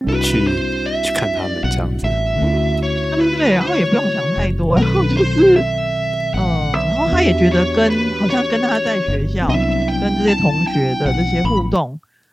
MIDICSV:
0, 0, Header, 1, 4, 480
1, 0, Start_track
1, 0, Tempo, 784314
1, 32, Time_signature, 6, 3, 24, 8
1, 7195, End_track
2, 0, Start_track
2, 0, Title_t, "Lead electric guitar"
2, 0, Program_c, 0, 29
2, 52, Note_on_c, 0, 71, 80
2, 287, Note_off_c, 0, 71, 0
2, 289, Note_on_c, 0, 72, 77
2, 524, Note_on_c, 0, 76, 89
2, 527, Note_off_c, 0, 72, 0
2, 879, Note_off_c, 0, 76, 0
2, 879, Note_on_c, 0, 74, 89
2, 1003, Note_off_c, 0, 74, 0
2, 1005, Note_on_c, 0, 78, 91
2, 1068, Note_off_c, 0, 78, 0
2, 1250, Note_on_c, 0, 76, 89
2, 1696, Note_off_c, 0, 76, 0
2, 1730, Note_on_c, 0, 73, 78
2, 1962, Note_off_c, 0, 73, 0
2, 1964, Note_on_c, 0, 71, 82
2, 2205, Note_off_c, 0, 71, 0
2, 2207, Note_on_c, 0, 73, 82
2, 2715, Note_off_c, 0, 73, 0
2, 2918, Note_on_c, 0, 71, 89
2, 3161, Note_off_c, 0, 71, 0
2, 3164, Note_on_c, 0, 72, 78
2, 3381, Note_off_c, 0, 72, 0
2, 3403, Note_on_c, 0, 76, 98
2, 3878, Note_off_c, 0, 76, 0
2, 3881, Note_on_c, 0, 78, 101
2, 4123, Note_off_c, 0, 78, 0
2, 4131, Note_on_c, 0, 76, 95
2, 4600, Note_on_c, 0, 73, 85
2, 4616, Note_off_c, 0, 76, 0
2, 4819, Note_off_c, 0, 73, 0
2, 4835, Note_on_c, 0, 71, 88
2, 5078, Note_off_c, 0, 71, 0
2, 5081, Note_on_c, 0, 73, 88
2, 5592, Note_off_c, 0, 73, 0
2, 5811, Note_on_c, 0, 76, 93
2, 6047, Note_on_c, 0, 79, 89
2, 6048, Note_off_c, 0, 76, 0
2, 6263, Note_off_c, 0, 79, 0
2, 6291, Note_on_c, 0, 81, 102
2, 6528, Note_off_c, 0, 81, 0
2, 6532, Note_on_c, 0, 79, 97
2, 6746, Note_off_c, 0, 79, 0
2, 6769, Note_on_c, 0, 78, 99
2, 7007, Note_off_c, 0, 78, 0
2, 7008, Note_on_c, 0, 83, 92
2, 7070, Note_off_c, 0, 83, 0
2, 7195, End_track
3, 0, Start_track
3, 0, Title_t, "Tine electric piano"
3, 0, Program_c, 1, 4
3, 6, Note_on_c, 1, 60, 63
3, 25, Note_on_c, 1, 55, 61
3, 41, Note_on_c, 1, 62, 58
3, 59, Note_on_c, 1, 64, 58
3, 75, Note_on_c, 1, 66, 71
3, 141, Control_c, 1, 64, 127
3, 1434, Note_off_c, 1, 60, 0
3, 1441, Note_on_c, 1, 50, 62
3, 1444, Note_off_c, 1, 55, 0
3, 1452, Note_off_c, 1, 62, 0
3, 1459, Note_on_c, 1, 57, 56
3, 1461, Note_off_c, 1, 64, 0
3, 1469, Note_off_c, 1, 66, 0
3, 1475, Note_on_c, 1, 61, 58
3, 1479, Control_c, 1, 64, 0
3, 1494, Note_on_c, 1, 64, 58
3, 1509, Note_on_c, 1, 65, 61
3, 1530, Note_off_c, 1, 65, 0
3, 1550, Note_on_c, 1, 66, 71
3, 1578, Control_c, 1, 64, 127
3, 2872, Note_off_c, 1, 50, 0
3, 2876, Note_on_c, 1, 47, 66
3, 2881, Note_off_c, 1, 57, 0
3, 2889, Note_off_c, 1, 61, 0
3, 2895, Note_on_c, 1, 54, 64
3, 2898, Note_off_c, 1, 64, 0
3, 2913, Note_on_c, 1, 60, 63
3, 2920, Control_c, 1, 64, 0
3, 2927, Note_off_c, 1, 66, 0
3, 2931, Note_on_c, 1, 51, 63
3, 2947, Note_on_c, 1, 69, 71
3, 3017, Control_c, 1, 64, 127
3, 4309, Note_off_c, 1, 47, 0
3, 4319, Note_off_c, 1, 54, 0
3, 4324, Note_on_c, 1, 52, 64
3, 4328, Note_off_c, 1, 60, 0
3, 4337, Note_off_c, 1, 51, 0
3, 4341, Note_on_c, 1, 59, 62
3, 4345, Note_off_c, 1, 69, 0
3, 4360, Control_c, 1, 64, 0
3, 4361, Note_on_c, 1, 62, 62
3, 4376, Note_on_c, 1, 66, 59
3, 4394, Note_on_c, 1, 67, 74
3, 4459, Control_c, 1, 64, 127
3, 5753, Note_off_c, 1, 52, 0
3, 5762, Note_off_c, 1, 59, 0
3, 5765, Note_on_c, 1, 60, 67
3, 5772, Note_off_c, 1, 62, 0
3, 5779, Note_off_c, 1, 66, 0
3, 5783, Note_on_c, 1, 59, 58
3, 5788, Note_off_c, 1, 67, 0
3, 5798, Note_on_c, 1, 62, 61
3, 5799, Control_c, 1, 64, 0
3, 5819, Note_on_c, 1, 63, 49
3, 5836, Note_on_c, 1, 54, 77
3, 5845, Note_off_c, 1, 63, 0
3, 5856, Note_on_c, 1, 64, 63
3, 5912, Control_c, 1, 64, 127
3, 7194, Note_off_c, 1, 60, 0
3, 7195, Note_off_c, 1, 54, 0
3, 7195, Note_off_c, 1, 59, 0
3, 7195, Note_off_c, 1, 62, 0
3, 7195, Note_off_c, 1, 64, 0
3, 7195, End_track
4, 0, Start_track
4, 0, Title_t, "Fingered electric bass"
4, 0, Program_c, 2, 33
4, 43, Note_on_c, 2, 36, 88
4, 973, Note_off_c, 2, 36, 0
4, 1002, Note_on_c, 2, 35, 83
4, 1213, Note_off_c, 2, 35, 0
4, 1241, Note_on_c, 2, 33, 93
4, 1453, Note_off_c, 2, 33, 0
4, 1480, Note_on_c, 2, 38, 97
4, 2439, Note_off_c, 2, 38, 0
4, 2439, Note_on_c, 2, 35, 86
4, 2678, Note_on_c, 2, 30, 96
4, 2687, Note_off_c, 2, 35, 0
4, 2891, Note_off_c, 2, 30, 0
4, 2920, Note_on_c, 2, 35, 96
4, 3851, Note_off_c, 2, 35, 0
4, 3881, Note_on_c, 2, 33, 77
4, 4120, Note_off_c, 2, 33, 0
4, 4120, Note_on_c, 2, 35, 95
4, 4332, Note_off_c, 2, 35, 0
4, 4362, Note_on_c, 2, 40, 98
4, 5322, Note_off_c, 2, 40, 0
4, 5322, Note_on_c, 2, 37, 84
4, 5533, Note_off_c, 2, 37, 0
4, 5558, Note_on_c, 2, 31, 90
4, 5771, Note_off_c, 2, 31, 0
4, 5799, Note_on_c, 2, 36, 94
4, 6731, Note_off_c, 2, 36, 0
4, 6765, Note_on_c, 2, 35, 82
4, 6975, Note_off_c, 2, 35, 0
4, 7003, Note_on_c, 2, 33, 93
4, 7195, Note_off_c, 2, 33, 0
4, 7195, End_track
0, 0, End_of_file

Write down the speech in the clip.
去去看他们这样子。对对对，然后也不用想太多，然后就是呃，然后他也觉得跟好像跟他在学校跟这些同学的这些互动，